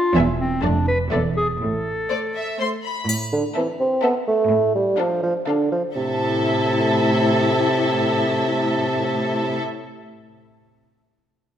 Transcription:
Already playing: F4
0.16 E1 E2 B3 E5 G#5
0.39 C4
0.63 F1 F2 A3 D4 D5 A5
0.88 B4
1.11 E1 E2 B3 A4 D5 E5
1.37 G#4
1.61 A1 A2 A4
2.10 A3 C5 D5
2.36 E5
2.59 A3 C5 C6
2.85 B5
3.08 A2, triangle
3.33 D3
3.56 E3 C4 A4 E5
3.80 C4
4.03 B3 C4 A4 E5
4.28 A3
4.50 A2
4.75 G3
4.99 F3 D4 A4 F5
5.23 F3
5.47 D3 D4 A4 F5
5.72 F3
5.95 A2 C3 E4 A4 E5

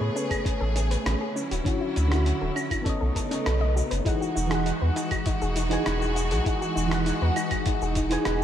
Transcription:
Already playing: C#3 A3 B3 G#4 B4 C#5
0.00 A2 B4
0.15 C#4, shaker
0.30 G#4, kick, closed hi-hat, claves, shaker
0.45 C#4, kick, closed hi-hat, shaker
0.60 A1 A4
0.75 C#4, closed hi-hat, shaker
0.91 B4, closed hi-hat, shaker
1.06 A1 C#4, cross-stick, closed hi-hat, shaker
1.21 G#4
1.36 D3 F#3 C#4 E4, shaker
1.51 D1 F#4, closed hi-hat, shaker
1.64 D3 C#4 E4 F#4, kick, closed hi-hat, shaker
1.81 E4
1.96 D2 C#4, closed hi-hat, shaker
2.08 D3 C#4 F#4, cross-stick, closed hi-hat
2.12 E4 F#4, shaker
2.26 C#4, closed hi-hat, shaker
2.41 D1 A4
2.56 C#4, claves, shaker
2.71 E4, kick, closed hi-hat, claves, shaker
2.82 C#3 B3 C#4 D#4 A4, kick
2.86 A3 C#5 D#5, closed hi-hat, shaker
3.01 B1 A4
3.15 A4, kick, closed hi-hat, shaker
3.31 C#4, closed hi-hat, shaker
3.46 B1 A4, cross-stick, closed hi-hat, shaker
3.61 D#5
3.76 F#4, shaker
3.91 F#1 B4, closed hi-hat, shaker
4.05 E3 G#3 D#4 F#4 G#4 F#5, kick, closed hi-hat, shaker
4.21 F#4, shaker
4.36 E1 D#4, shaker
4.47 E3 D#4 G#4, cross-stick, closed hi-hat
4.52 G#4 F#5, shaker
4.66 D#4, closed hi-hat, shaker
4.81 E2 B4
4.96 D#4, closed hi-hat, shaker
5.11 F#4, kick, closed hi-hat, claves, shaker
5.26 D#4, kick, closed hi-hat, shaker
5.42 E1 G#4, shaker
5.56 D#4, closed hi-hat, shaker
5.69 E3 D#4 G#4 B4 G#5, closed hi-hat, shaker
5.84 E1 E3 D#4 G#4 F#5, cross-stick, closed hi-hat, shaker
6.01 F#4, shaker
6.16 D#4, closed hi-hat, shaker
6.31 B1 G#4, closed hi-hat, shaker
6.44 E3 D#4 G#4 F#5, kick, closed hi-hat, shaker
6.61 F#4, shaker
6.76 E1 D#4, shaker
6.87 E3 D#4
6.91 G#4 F#5, cross-stick, closed hi-hat, shaker
7.06 D#4, closed hi-hat, shaker
7.21 E2 B4
7.36 D#4, closed hi-hat, claves, shaker
7.51 F#4, kick, closed hi-hat, claves, shaker
7.66 D#4, kick, closed hi-hat, shaker
7.81 E1 G#4, shaker
7.95 D#4, kick, closed hi-hat, shaker
8.09 E3 D#4 G#4 B4 G#5, closed hi-hat, shaker
8.24 E1 E3 D#4 G#4 F#5, cross-stick, closed hi-hat, shaker

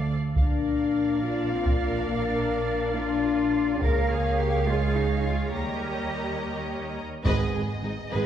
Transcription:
Already playing: D2 A4 D5 F5
0.36 A#1 D4 A#4 D5 F5, taiko
1.23 D4 F4
1.52 C4
1.66 taiko
1.81 D4
2.08 A#3
2.96 D4 F4
3.82 C#2 A#3 G#4 A#4 C#5 F5, taiko
4.12 G#4
4.40 G4
4.67 G#3 F4
4.97 D#4
5.26 F4
5.54 D#2 G3 G4 A#4 D#5 A#5
7.25 G#1 G#2 G#3 B3 G#4 B4 D#5, taiko
7.54 G#1 G#2 G#3 G#4
7.82 G#1 G#2 G#3 D#4 G#4
8.11 G#1 G#2 G#3 G#4 B4

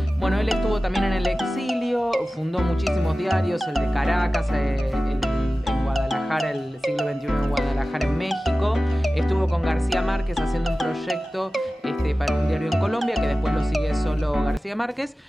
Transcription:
Already playing: D2
0.22 B1 G3 B3 D4
0.51 E1 G3 B3 E4 E5
0.95 E1 G3 B3 E4 G5
1.25 E5
1.39 G3 B3 E4 F#5
1.69 E5
2.13 C5
2.57 C2 G3 B3 E4
2.87 D2 A3 D4 F#4 D5
3.31 F#2 A3 D4 F#4 E5
3.61 F#5
3.75 A1 A3 D4 F#4 E5
4.04 A3 D4 F#4
4.34 D5
4.48 A3 D4 F#4
4.93 F#1 A3 D4 F#4
5.22 A1 A3 C4 E4 E5
5.66 A1 A3 C4 E4 G5
5.96 E5
6.10 A3 C4 E4 F#5
6.40 E5
6.84 C5
6.99 E5
7.28 F#1 A3 C4 E4
7.57 G1 B3 D4 G4 B4
8.01 B1 B3 D4 G4 D5
8.31 F#5
8.46 D2 B3 D4 G4 E5
8.75 B3 D4 G4
9.04 D5
9.19 B3 D4 G4
9.63 B1 B3 D4 G4
9.92 E1 B3 E4 G4 E5
10.37 E1 B3 E4 G4 G5
10.66 E5
10.80 B3 E4 G4 F#5
11.10 E5
11.54 C5
11.84 B3 E4 G4
11.99 C2
12.28 D2 A3 D4 F#4 D5
12.72 F#2 A3 D4 F#4 E5
13.01 F#5
13.16 A1 A3 D4 F#4 E5
13.45 A3 D4 F#4
13.75 D5
13.90 A3 D4 F#4
14.34 F#1 A3 D4 F#4

